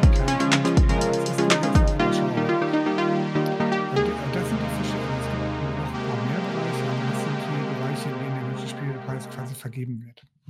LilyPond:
<<
  \new Staff \with { instrumentName = "Synth pluck" } { \time 4/4 \key aes \major \tempo 4 = 122 ees'8 des'2~ des'8 ees'8 ees'8 | f'4 f'8 ees'8 f'4. g'8 | aes'2. r4 | r1 |
r1 | }
  \new Staff \with { instrumentName = "Analog polysynth" } { \time 4/4 \key aes \major <f aes des' f' aes'>8 r16 <f aes des' f' aes'>16 r16 <f aes des' f' aes'>16 r16 <f aes des' f' bes'>8. r16 <f aes des' f' aes'>16 r16 <f aes des' f' aes'>8 r16 | <ees g bes ees' g'>8 r16 <ees g bes ees' g'>16 r16 <ees g bes ees' g'>16 r16 <ees g bes ees' g'>8. r16 <ees g bes ees' g'>16 r16 <ees g bes ees' g'>8 r16 | r1 | r1 |
r1 | }
  \new Staff \with { instrumentName = "Supersaw synth" } { \clef bass \time 4/4 \key aes \major << { <des f f'>1 | <ees g g'>1 | <ees, c aes ees'>1 | <c aes bes g'>1~ |
<c aes bes g'>1 | } \\ { aes1 | bes1~ | bes1 | r1 |
r1 | } >> }
  \new DrumStaff \with { instrumentName = "Drums" } \drummode { \time 4/4 <hh bd>16 hh16 hh16 hh16 <hc hh>16 hh16 <hh bd>16 hh16 hh16 hh16 hh16 hh16 <hc hh>16 hh16 <hh bd>16 hh16 | r4 r4 r4 r4 | r4 r4 r4 r4 | r4 r4 r4 r4 |
r4 r4 r4 r4 | }
>>